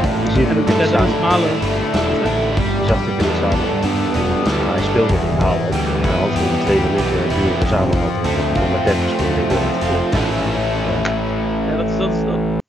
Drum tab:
HH |oooooooo|oooooooo|oooooooo|oooooooo|
SD |--o---o-|--o---o-|--------|--------|
BD |oo-o----|oo-o----|oo-o----|oo-o----|

HH |o-------|
SD |o-------|
BD |o-------|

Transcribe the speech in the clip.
Je ziet het En ook in de ja, samenvatting. Malen... Wat hè? Je zag het ook in de samenvatting. Ik bedoel, hij speelde niet Haaland. En hij had van twee minuten durende samenvatting. Zat hij voor maar 30 seconden in beeld. Dus Ja. ja, Ja, dat is, dat is, dat,